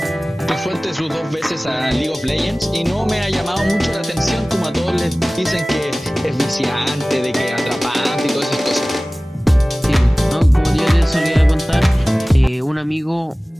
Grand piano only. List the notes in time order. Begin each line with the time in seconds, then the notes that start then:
0.02 E3 E4 G4 B4 D5
0.39 E3 E4 G4 B4 D5
0.73 A2 C4 E4 A4 C5
1.10 A2 C4 E4 A4 E5
1.44 A2 C4 E4 A4 C5
1.67 D3 C4 E4 A4 C5
1.91 D4 G4 A4 C5 D5
2.28 D4 G4 A4 C5 D5
2.62 G3 G4 A4 C5 D5
2.99 G3 F#4 G4 B4 F#5
3.33 F#4 G4 B4 D5
3.56 E3 E4 G4 B4 D5
3.80 E3 E4 G4 B4 D5
4.17 E3 E4 G4 B4 D5
4.51 A3 E4 A4 C5 E5
4.88 A3 E4 A4 C5 G5
5.22 A3 E4 A4 C5 E5
5.45 E4 A4 C5 E5
5.69 D4 G4 A4 C5 D5
6.06 D4 G4 A4 C5 D5
6.40 G3 G4 A4 C5 D5
6.63 D4 G4 A4 B4 D5
7.00 D4 G4 A4 B4 D5
7.34 G3 G4 A4 B4 D5
7.58 D4 G4 A4 B4 D5
7.95 D4 G4 A4 B4 D5
8.05 D4 G4 A4 B4 D5
8.42 D4 G4 A4 C5 D5
8.52 D4 G4 A4 C5 D5
8.76 D4 G4 A4 C5 D5
9.47 D4 G4 A4 C5 D5
9.84 D4 G4 A4 C5 D5
10.18 G3 G4 A4 C5 D5
10.55 G3 F#4 G4 B4 F#5
10.78 G3 F#4 G4 B4 D5
11.02 E3 E4 G4 B4 E5
11.36 E3 E4 G4 B4 D5
11.73 E3 E4 G4 B4 D5
12.07 A3 E4 A4 C5 E5
12.44 A3 E4 A4 C5 G5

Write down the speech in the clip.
con suerte sus dos veces a League of Legends y no me ha llamado mucho la atención como a todos les dicen que es viciante, de que atrapante y todas esas cosas. Digo, ¿no? Como yo te solía contar, eh, un amigo,